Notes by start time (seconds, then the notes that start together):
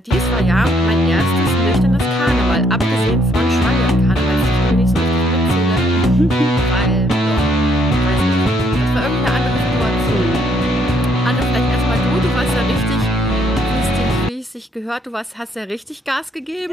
0.11 B1 B2 F#3 B3, cajon bass
0.39 B1 B2 F#3
0.53 cajon slap
0.65 E2 E3 B3 E4, cajon slap
1.20 F#2 F#3 C#4 F#4, cajon bass
1.47 F2 F3 C4 F4, cajon bass
1.72 B1 B2 F#3, cajon slap
2.00 B2 B3 F#4 B4, cajon bass
2.27 B1 B2 F#3 B3, cajon bass
2.54 B1 B2 F#3
2.68 cajon slap
2.80 A2 A3 E4 A4, cajon slap
3.07 B1 B2 F#3
3.34 E2 E3 B3 E4, cajon bass
3.61 B1 B2 F#3 B3, cajon bass
3.87 B1 B2 F#3, cajon slap
4.16 D2 D3 A3 D4, cajon bass
4.42 B1 B2 F#3 B3, cajon bass
4.69 B1 B2 F#3
4.96 E2 E3 B3 E4, cajon slap
5.49 F#2 F#3 C#4 F#4, cajon bass
5.76 F2 F3 C4 F4, cajon bass
6.03 B1 B2 F#3, cajon slap
6.30 B2 B3 F#4 B4, cajon bass
6.57 B1 B2 F#3 B3, cajon bass
6.84 B1 B2 F#3
7.09 A2 A3 E4 A4, cajon slap
7.37 D2 D3 A3 D4, cajon bass
7.91 B1 B2 F#3 B3, cajon bass
8.18 F#2 F#3 C#4 F#4, cajon slap
8.32 cajon slap
8.46 A2 A3 E4 A4, cajon bass
8.59 cajon bass
8.72 B1 B2, cajon bass
8.99 B1 F#3 B3
9.14 cajon slap
9.26 B1 B3 F#4, cajon slap
9.53 A1 D4
9.68 cajon slap
9.80 B1 F#3, cajon bass
10.07 A1 B3, cajon bass
10.33 B1 D4 F#4, cajon slap
10.61 B3 D4, cajon bass
10.88 B1 B2, cajon bass
11.13 B1 F#3 B3
11.30 cajon slap
11.39 B1 B3 F#4, cajon slap
11.67 B1 D4
11.82 cajon slap
11.95 B1 F#3, cajon bass
12.22 B1 B3, cajon bass
12.47 B1 D4 F#4, cajon slap
12.76 A1 A2, cajon bass
13.02 A1 A2
13.29 A1 F#3 A3
13.44 cajon slap
13.56 A1 A3 F#4, cajon slap
13.82 F#1 C#4
14.09 A1 F#3, cajon bass